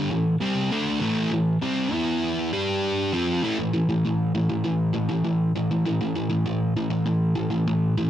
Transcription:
0.11 A2 E3
0.41 C3 G3 C4
0.72 D3 A3 D4
1.01 A2 E3 A3
1.32 A2 E3
1.62 C3 G3 C4
1.92 E3 B3 E4
2.53 G3 D4 G4
3.13 F3 C4 F4
3.44 A2 E3 A3
3.59 A2 E3
3.73 A2 E3
3.89 A2 E3
4.05 A2 E3
4.35 A2 E3
4.50 A2 E3
4.64 A2 E3
4.94 A2 E3
5.09 A2 E3
5.24 A2 E3
5.56 A2 E3
5.71 A2 E3
5.85 A2 E3
6.01 A2 E3
6.15 A2 E3
6.30 A2 E3
6.46 A2 E3
6.76 A2 E3
6.90 A2 E3
7.06 A2 E3
7.35 A2 E3
7.50 A2 E3
7.68 A2 E3
7.98 A2 E3

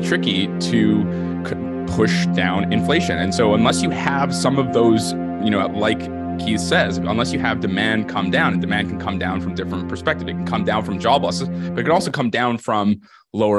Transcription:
Already playing: F2 F3 C4 G4 A#4
1.25 F5
10.82 C5

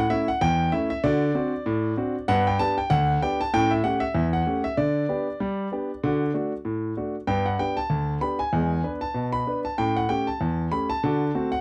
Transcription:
Already playing: F#5
0.10 A3 C#4 E4 E5
0.28 F#5
0.41 E2 G5
0.72 A3 C#4 E4 E5
0.90 E5
1.04 D3 F#4 D5
1.35 C4 D4 F#4
1.66 A2
1.97 C4 D4 F#4
2.28 G2 B3 F#5
2.47 G5
2.59 B3 D4 G4 A5
2.78 G5
2.90 D2 F#5
3.22 B3 D4 G4 G5
3.41 A5
3.54 A2 C#4 G5
3.71 E5
3.83 A3 C#4 G4 F#5
4.00 E5
4.15 E2
4.33 F#5
4.47 A3 C#4 G4
4.64 E5
4.77 D3 D5
5.09 B3 D4 G4
5.40 G3
5.72 B3 D4 G4
6.04 D3 F#4
6.34 A3 D4 F#4
6.65 A2
6.97 A3 D4 F#4
7.27 G2 B3 G5
7.46 F#5
7.59 B3 D4 G4 G5
7.77 A5
7.90 D2
8.21 B3 D4 G4 B5
8.39 G#5
8.53 E2 G#3
8.84 B3 D4 B4
9.01 A5
9.14 B2
9.33 B5
9.47 B3 D4 B4
9.65 A5
9.78 A2 C#4 G5
9.96 F#5
10.09 A3 C#4 G4 G5
10.27 A5
10.41 E2
10.72 A3 C#4 G4 B5
10.90 A5
11.04 D3 F#4
11.35 A3 C4 F#4
11.52 F#5

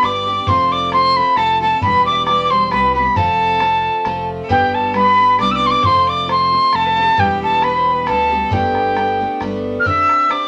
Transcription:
Already playing: D3
0.02 G1 G3 B3 D4 G4 D5 D6, bodhran
0.27 B3 D4 G4
0.47 F1 F3 A3 C4 F4 C5 C6, bodhran
0.59 bodhran
0.72 D5 D6
0.92 F3 A3 C4 F4 C5 C6, bodhran
1.15 A3 C4 F4 B5
1.36 F1 F3 A3 C4 F4 A4 A5, bodhran
1.61 A3 C4 F4 A4 A5
1.81 E1 E3 G3 B3 G4 B4 B5, bodhran
1.94 bodhran
2.06 D5 D6
2.12 D5 E5
2.26 E3 G3 B3 G4 D5 D6, bodhran
2.44 D6
2.49 G3 B3 G4 C5 C6
2.70 C2 E3 G3 B3 G4 B4 B5, bodhran
2.94 G3 B3 G4 B4 B5
3.15 F1 F3 A3 C4 F4 A4 A5, bodhran
3.28 bodhran
3.60 F3 A3 C4 F4, bodhran
4.05 F1 F3 A3 C4 F4, bodhran
4.44 A4
4.49 G1 G3 B3 D4 G4 G5, bodhran
4.62 bodhran
4.74 A4 A5
4.94 G3 B3 D4 G4 B4 B5, bodhran
5.17 B3 D4 G4
5.38 C2 G3 B3 D4 G4 D5 D6, bodhran
5.51 D5 E6
5.56 D6
5.66 D5 C6
5.71 D6
5.83 F1 F3 A3 C4 F4 C5 C6, bodhran
5.96 bodhran
6.08 D5 D6
6.28 F3 A3 C4 F4 C5 C6, bodhran
6.51 A3 C4 F4
6.72 F1 F3 A3 C4 F4 A4 A5, bodhran
6.85 A4 B4
6.96 A3 C4 F4
7.01 G4 A4
7.17 E1 E3 G3 B3 G4 G5, bodhran
7.30 bodhran
7.42 A4 A5
7.61 E3 G3 B3 G4 B4 B5, bodhran
7.77 C5
7.92 B4
8.01 B5
8.06 D2 E3 G3 B3 G4 A4 A5, bodhran
8.30 G3 B3 G4
8.51 G1 G3 A3 B3 D4 G4 G5, bodhran
8.64 bodhran
8.75 bodhran
8.95 G3 A3 B3 D4, bodhran
9.20 A3 B3 D4
9.40 G1 G3 A3 B3 D4, bodhran
9.80 F6
9.84 C4 D4 G4 C5 E5 E6, bodhran
10.09 bodhran
10.29 C4 D4 G4 C5 D5 D6, bodhran

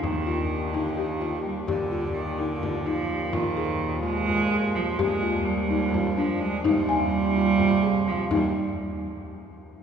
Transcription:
Already playing: D#4
0.02 D#2 D#3 D4 G4, frame drum
0.27 F4
0.74 D3 D#4, frame drum
0.97 D#3 G4
1.21 F4, frame drum
1.45 G3, frame drum
1.67 D#2 A#2 D3 G4 D5, frame drum
1.92 F4
2.14 D#3, frame drum
2.38 D3 D#4
2.62 F4, frame drum
2.85 F3 D#4
3.33 D#2 D#3 F3 F4, frame drum
3.57 G#4
3.81 frame drum
4.03 G#3 F4
4.28 F4, frame drum
4.52 G#4
4.75 F3
4.98 D#2 A#2 G#3 D4 G4, frame drum
5.22 F4
5.45 G3, frame drum
5.70 D#4
5.94 F4, frame drum
6.17 F3 D4
6.40 G#3
6.64 D#2 C3 G3 D#4 F4, frame drum
6.89 G#5
7.36 F4
7.60 F4, frame drum
7.83 G#4
8.08 F3
8.31 D#2 D#3 G3 D4 D#4 G4, frame drum

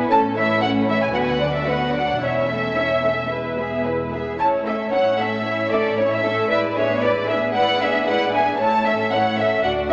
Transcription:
0.09 A1 A2 A3 C#4 A4 A5
0.35 E3 A3 E4 C#5 E5
0.61 A3 C#4 A4 F#5
0.87 E3 A3 E4 C#5 E5
1.02 G#5
1.13 D2 D3 B3 F#4 B4 F#5
1.21 G#5
1.28 F#5
1.40 F#3 D4 D5
1.54 E5
1.66 D3 B3 F#4 B4 F#5
1.93 F#3 D4 D5 F#5
2.20 E1 E2 C#4 E4 C#5 E5
2.48 A3 C#4 A4 E5
2.75 C#4 E4 C#5
3.03 A3 C#4 A4 E5
3.30 G#3 E4 B4
3.57 B3 G#4 E5
3.84 G#3 E4 B4
4.11 B3 G#4 E5
4.38 A1 A2 C#4 E4 C#5 A5
4.65 A3 C#4 A4 E5
4.92 C#4 E4 C#5 F#5
5.18 A3 C#4 A4 E5
5.45 C#4 E4 C#5
5.71 A3 C#4 A4 D5 E5
5.97 C#4 E4 C#5
6.12 E5
6.23 A3 C#4 A4 E5
6.50 G#3 E4 B4 D5 E5
6.75 B3 D4 G#4 C#5 E5
7.01 G#3 E4 B4 D5
7.27 B3 D4 G#4 E5
7.55 G#3 E4 B4 D5 F#5
7.81 B3 D4 G#4 E5
8.07 G#3 E4 B4 D5 F#5
8.33 B3 D4 G#4 E5 G#5
8.59 A1 A2 A3 E4 C#5 A5
8.85 C#4 A4 E5
9.11 A3 E4 C#5 F#5
9.37 C#4 A4 E5
9.63 D2 D4 F#4 D5 F#5
9.89 B3 D4 E5 F#5

